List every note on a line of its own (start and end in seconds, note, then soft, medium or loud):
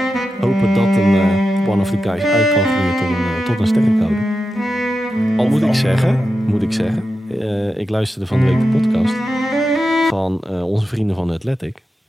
0.00 0.14 C4 medium
0.15 0.23 B3 medium
0.38 1.94 G3 medium
2.20 2.63 D4 medium
2.65 3.12 C4 medium
3.12 3.61 B3 medium
3.59 4.08 A3 medium
4.08 4.59 G#3 medium
4.58 5.11 B3 medium
5.13 5.64 A2 soft
5.13 5.66 A3 medium
5.67 6.21 C3 medium
6.21 7.26 A2 soft
8.31 8.55 C3 medium
8.54 9.04 A3 medium
9.05 9.29 B3 medium
9.27 9.52 C4 medium
9.52 9.76 D4 medium
9.76 10.10 E4 medium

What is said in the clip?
Hopen dat een eh, one of the guys uit kan groeien tot een, eh, tot een. Al moet ik zeggen, ja, ja. moet ik zeggen. eh, ik luisterde van de week de podcast van eh, onze vrienden van de Athletic.